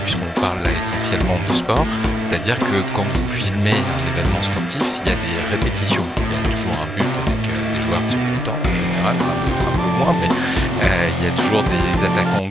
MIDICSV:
0, 0, Header, 1, 5, 480
1, 0, Start_track
1, 0, Tempo, 550964
1, 1777, Time_signature, 4, 2, 24, 8
1, 10793, End_track
2, 0, Start_track
2, 0, Title_t, "Transistor combo organ"
2, 0, Program_c, 0, 18
2, 8003, Note_on_c, 0, 66, 58
2, 8030, Note_off_c, 0, 66, 0
2, 8033, Note_on_c, 0, 62, 75
2, 8042, Note_on_c, 0, 67, 83
2, 8250, Note_off_c, 0, 62, 0
2, 8264, Note_off_c, 0, 67, 0
2, 8285, Note_on_c, 0, 72, 93
2, 8287, Note_on_c, 0, 67, 86
2, 8497, Note_off_c, 0, 67, 0
2, 8504, Note_off_c, 0, 72, 0
2, 8518, Note_on_c, 0, 69, 86
2, 8526, Note_on_c, 0, 74, 96
2, 8731, Note_off_c, 0, 69, 0
2, 8744, Note_off_c, 0, 74, 0
2, 8758, Note_on_c, 0, 69, 101
2, 8980, Note_off_c, 0, 69, 0
2, 9919, Note_on_c, 0, 66, 70
2, 9945, Note_off_c, 0, 66, 0
2, 9958, Note_on_c, 0, 67, 98
2, 9961, Note_on_c, 0, 62, 90
2, 10169, Note_off_c, 0, 62, 0
2, 10177, Note_off_c, 0, 67, 0
2, 10200, Note_on_c, 0, 67, 87
2, 10208, Note_on_c, 0, 72, 102
2, 10409, Note_off_c, 0, 67, 0
2, 10422, Note_off_c, 0, 72, 0
2, 10430, Note_on_c, 0, 69, 80
2, 10443, Note_on_c, 0, 74, 95
2, 10643, Note_off_c, 0, 69, 0
2, 10659, Note_off_c, 0, 74, 0
2, 10677, Note_on_c, 0, 65, 89
2, 10685, Note_on_c, 0, 69, 103
2, 10793, Note_off_c, 0, 65, 0
2, 10793, Note_off_c, 0, 69, 0
2, 10793, End_track
3, 0, Start_track
3, 0, Title_t, "Distorted electric guitar"
3, 0, Program_c, 1, 30
3, 581, Note_on_c, 1, 45, 106
3, 1051, Note_off_c, 1, 45, 0
3, 1074, Note_on_c, 1, 43, 113
3, 1293, Note_off_c, 1, 43, 0
3, 1533, Note_on_c, 1, 45, 101
3, 2010, Note_off_c, 1, 45, 0
3, 2020, Note_on_c, 1, 43, 72
3, 2212, Note_off_c, 1, 43, 0
3, 2251, Note_on_c, 1, 48, 103
3, 2730, Note_off_c, 1, 48, 0
3, 2749, Note_on_c, 1, 47, 105
3, 2977, Note_on_c, 1, 43, 85
3, 2979, Note_off_c, 1, 47, 0
3, 3173, Note_off_c, 1, 43, 0
3, 3234, Note_on_c, 1, 48, 108
3, 3703, Note_off_c, 1, 48, 0
3, 3706, Note_on_c, 1, 43, 105
3, 3939, Note_off_c, 1, 43, 0
3, 4420, Note_on_c, 1, 45, 114
3, 4896, Note_off_c, 1, 45, 0
3, 4903, Note_on_c, 1, 43, 108
3, 5130, Note_off_c, 1, 43, 0
3, 5379, Note_on_c, 1, 45, 101
3, 5855, Note_off_c, 1, 45, 0
3, 5866, Note_on_c, 1, 43, 72
3, 6058, Note_off_c, 1, 43, 0
3, 6109, Note_on_c, 1, 48, 96
3, 6331, Note_off_c, 1, 48, 0
3, 6334, Note_on_c, 1, 45, 103
3, 7051, Note_off_c, 1, 45, 0
3, 7062, Note_on_c, 1, 47, 94
3, 7296, Note_off_c, 1, 47, 0
3, 7306, Note_on_c, 1, 50, 98
3, 7537, Note_off_c, 1, 50, 0
3, 7537, Note_on_c, 1, 41, 98
3, 7544, Note_on_c, 1, 48, 99
3, 7552, Note_on_c, 1, 53, 110
3, 8014, Note_off_c, 1, 48, 0
3, 8015, Note_off_c, 1, 41, 0
3, 8018, Note_on_c, 1, 41, 86
3, 8025, Note_on_c, 1, 48, 97
3, 8032, Note_off_c, 1, 53, 0
3, 8035, Note_on_c, 1, 53, 100
3, 8243, Note_off_c, 1, 41, 0
3, 8247, Note_off_c, 1, 48, 0
3, 8247, Note_on_c, 1, 41, 85
3, 8258, Note_on_c, 1, 48, 93
3, 8261, Note_off_c, 1, 53, 0
3, 8264, Note_on_c, 1, 53, 90
3, 8482, Note_off_c, 1, 41, 0
3, 8491, Note_off_c, 1, 48, 0
3, 8493, Note_on_c, 1, 41, 92
3, 8497, Note_off_c, 1, 53, 0
3, 8502, Note_on_c, 1, 48, 95
3, 8508, Note_on_c, 1, 53, 99
3, 8959, Note_off_c, 1, 41, 0
3, 8968, Note_off_c, 1, 48, 0
3, 8969, Note_on_c, 1, 41, 85
3, 8976, Note_off_c, 1, 53, 0
3, 8978, Note_on_c, 1, 48, 92
3, 8986, Note_on_c, 1, 53, 91
3, 9182, Note_off_c, 1, 41, 0
3, 9192, Note_on_c, 1, 41, 96
3, 9197, Note_off_c, 1, 48, 0
3, 9200, Note_off_c, 1, 53, 0
3, 9208, Note_on_c, 1, 48, 97
3, 9210, Note_on_c, 1, 53, 87
3, 9437, Note_off_c, 1, 41, 0
3, 9445, Note_off_c, 1, 48, 0
3, 9447, Note_on_c, 1, 41, 92
3, 9453, Note_off_c, 1, 53, 0
3, 9455, Note_on_c, 1, 48, 98
3, 9463, Note_on_c, 1, 53, 101
3, 9916, Note_off_c, 1, 41, 0
3, 9919, Note_off_c, 1, 48, 0
3, 9926, Note_on_c, 1, 41, 92
3, 9928, Note_off_c, 1, 53, 0
3, 9930, Note_on_c, 1, 48, 87
3, 9939, Note_on_c, 1, 53, 96
3, 10157, Note_off_c, 1, 41, 0
3, 10167, Note_on_c, 1, 41, 93
3, 10168, Note_off_c, 1, 48, 0
3, 10174, Note_off_c, 1, 53, 0
3, 10179, Note_on_c, 1, 48, 99
3, 10184, Note_on_c, 1, 53, 95
3, 10397, Note_off_c, 1, 41, 0
3, 10404, Note_off_c, 1, 48, 0
3, 10406, Note_off_c, 1, 53, 0
3, 10407, Note_on_c, 1, 41, 98
3, 10414, Note_on_c, 1, 48, 105
3, 10417, Note_on_c, 1, 53, 103
3, 10793, Note_off_c, 1, 41, 0
3, 10793, Note_off_c, 1, 48, 0
3, 10793, Note_off_c, 1, 53, 0
3, 10793, End_track
4, 0, Start_track
4, 0, Title_t, "Muted distorted electric guitar strokes"
4, 95, Note_on_c, 9, 29, 58
4, 183, Note_off_c, 9, 29, 0
4, 1303, Note_on_c, 9, 29, 56
4, 1390, Note_off_c, 9, 29, 0
4, 3958, Note_on_c, 9, 29, 58
4, 4045, Note_off_c, 9, 29, 0
4, 5140, Note_on_c, 9, 29, 61
4, 5227, Note_off_c, 9, 29, 0
4, 10793, End_track
5, 0, Start_track
5, 0, Title_t, "Drums"
5, 65, Note_on_c, 9, 51, 79
5, 152, Note_off_c, 9, 51, 0
5, 310, Note_on_c, 9, 51, 102
5, 320, Note_on_c, 9, 38, 120
5, 397, Note_off_c, 9, 51, 0
5, 407, Note_off_c, 9, 38, 0
5, 566, Note_on_c, 9, 51, 70
5, 567, Note_on_c, 9, 36, 114
5, 653, Note_off_c, 9, 51, 0
5, 654, Note_off_c, 9, 36, 0
5, 805, Note_on_c, 9, 51, 96
5, 892, Note_off_c, 9, 51, 0
5, 1050, Note_on_c, 9, 36, 113
5, 1051, Note_on_c, 9, 51, 70
5, 1137, Note_off_c, 9, 36, 0
5, 1138, Note_off_c, 9, 51, 0
5, 1294, Note_on_c, 9, 51, 102
5, 1304, Note_on_c, 9, 38, 118
5, 1381, Note_off_c, 9, 51, 0
5, 1391, Note_off_c, 9, 38, 0
5, 1538, Note_on_c, 9, 36, 113
5, 1545, Note_on_c, 9, 51, 79
5, 1625, Note_off_c, 9, 36, 0
5, 1632, Note_off_c, 9, 51, 0
5, 1780, Note_on_c, 9, 36, 100
5, 1787, Note_on_c, 9, 51, 100
5, 1867, Note_off_c, 9, 36, 0
5, 1874, Note_off_c, 9, 51, 0
5, 2025, Note_on_c, 9, 51, 79
5, 2112, Note_off_c, 9, 51, 0
5, 2268, Note_on_c, 9, 51, 112
5, 2278, Note_on_c, 9, 38, 119
5, 2355, Note_off_c, 9, 51, 0
5, 2365, Note_off_c, 9, 38, 0
5, 2506, Note_on_c, 9, 51, 79
5, 2593, Note_off_c, 9, 51, 0
5, 2743, Note_on_c, 9, 36, 117
5, 2746, Note_on_c, 9, 51, 106
5, 2830, Note_off_c, 9, 36, 0
5, 2833, Note_off_c, 9, 51, 0
5, 2997, Note_on_c, 9, 51, 78
5, 3085, Note_off_c, 9, 51, 0
5, 3232, Note_on_c, 9, 51, 114
5, 3243, Note_on_c, 9, 38, 113
5, 3319, Note_off_c, 9, 51, 0
5, 3330, Note_off_c, 9, 38, 0
5, 3473, Note_on_c, 9, 51, 90
5, 3560, Note_off_c, 9, 51, 0
5, 3701, Note_on_c, 9, 36, 105
5, 3706, Note_on_c, 9, 51, 105
5, 3789, Note_off_c, 9, 36, 0
5, 3793, Note_off_c, 9, 51, 0
5, 3944, Note_on_c, 9, 51, 79
5, 4031, Note_off_c, 9, 51, 0
5, 4178, Note_on_c, 9, 51, 108
5, 4189, Note_on_c, 9, 38, 111
5, 4265, Note_off_c, 9, 51, 0
5, 4276, Note_off_c, 9, 38, 0
5, 4415, Note_on_c, 9, 36, 107
5, 4420, Note_on_c, 9, 51, 71
5, 4502, Note_off_c, 9, 36, 0
5, 4508, Note_off_c, 9, 51, 0
5, 4660, Note_on_c, 9, 51, 106
5, 4747, Note_off_c, 9, 51, 0
5, 4894, Note_on_c, 9, 36, 101
5, 4896, Note_on_c, 9, 51, 75
5, 4981, Note_off_c, 9, 36, 0
5, 4983, Note_off_c, 9, 51, 0
5, 5141, Note_on_c, 9, 51, 103
5, 5151, Note_on_c, 9, 38, 123
5, 5228, Note_off_c, 9, 51, 0
5, 5239, Note_off_c, 9, 38, 0
5, 5375, Note_on_c, 9, 36, 112
5, 5378, Note_on_c, 9, 51, 74
5, 5462, Note_off_c, 9, 36, 0
5, 5465, Note_off_c, 9, 51, 0
5, 5616, Note_on_c, 9, 36, 110
5, 5623, Note_on_c, 9, 51, 102
5, 5704, Note_off_c, 9, 36, 0
5, 5710, Note_off_c, 9, 51, 0
5, 5863, Note_on_c, 9, 51, 77
5, 5950, Note_off_c, 9, 51, 0
5, 6089, Note_on_c, 9, 51, 100
5, 6099, Note_on_c, 9, 38, 114
5, 6176, Note_off_c, 9, 51, 0
5, 6186, Note_off_c, 9, 38, 0
5, 6332, Note_on_c, 9, 36, 116
5, 6332, Note_on_c, 9, 51, 74
5, 6419, Note_off_c, 9, 36, 0
5, 6419, Note_off_c, 9, 51, 0
5, 6573, Note_on_c, 9, 51, 102
5, 6660, Note_off_c, 9, 51, 0
5, 6811, Note_on_c, 9, 51, 81
5, 6898, Note_off_c, 9, 51, 0
5, 7528, Note_on_c, 9, 49, 127
5, 7532, Note_on_c, 9, 36, 121
5, 7616, Note_off_c, 9, 49, 0
5, 7619, Note_off_c, 9, 36, 0
5, 7772, Note_on_c, 9, 46, 72
5, 7859, Note_off_c, 9, 46, 0
5, 8007, Note_on_c, 9, 46, 97
5, 8017, Note_on_c, 9, 38, 122
5, 8094, Note_off_c, 9, 46, 0
5, 8104, Note_off_c, 9, 38, 0
5, 8249, Note_on_c, 9, 46, 71
5, 8250, Note_on_c, 9, 36, 92
5, 8337, Note_off_c, 9, 36, 0
5, 8337, Note_off_c, 9, 46, 0
5, 8368, Note_on_c, 9, 36, 84
5, 8455, Note_off_c, 9, 36, 0
5, 8487, Note_on_c, 9, 46, 90
5, 8489, Note_on_c, 9, 36, 97
5, 8574, Note_off_c, 9, 46, 0
5, 8576, Note_off_c, 9, 36, 0
5, 8732, Note_on_c, 9, 46, 66
5, 8819, Note_off_c, 9, 46, 0
5, 8965, Note_on_c, 9, 46, 93
5, 8976, Note_on_c, 9, 38, 126
5, 9052, Note_off_c, 9, 46, 0
5, 9063, Note_off_c, 9, 38, 0
5, 9205, Note_on_c, 9, 36, 96
5, 9205, Note_on_c, 9, 46, 68
5, 9292, Note_off_c, 9, 36, 0
5, 9292, Note_off_c, 9, 46, 0
5, 9333, Note_on_c, 9, 38, 36
5, 9420, Note_off_c, 9, 38, 0
5, 9439, Note_on_c, 9, 46, 89
5, 9442, Note_on_c, 9, 36, 116
5, 9526, Note_off_c, 9, 46, 0
5, 9529, Note_off_c, 9, 36, 0
5, 9674, Note_on_c, 9, 46, 66
5, 9762, Note_off_c, 9, 46, 0
5, 9908, Note_on_c, 9, 46, 90
5, 9918, Note_on_c, 9, 38, 113
5, 9995, Note_off_c, 9, 46, 0
5, 10005, Note_off_c, 9, 38, 0
5, 10161, Note_on_c, 9, 36, 94
5, 10162, Note_on_c, 9, 46, 70
5, 10248, Note_off_c, 9, 36, 0
5, 10249, Note_off_c, 9, 46, 0
5, 10281, Note_on_c, 9, 36, 81
5, 10368, Note_off_c, 9, 36, 0
5, 10393, Note_on_c, 9, 46, 95
5, 10399, Note_on_c, 9, 36, 98
5, 10480, Note_off_c, 9, 46, 0
5, 10486, Note_off_c, 9, 36, 0
5, 10531, Note_on_c, 9, 38, 37
5, 10618, Note_off_c, 9, 38, 0
5, 10639, Note_on_c, 9, 46, 71
5, 10726, Note_off_c, 9, 46, 0
5, 10793, End_track
0, 0, End_of_file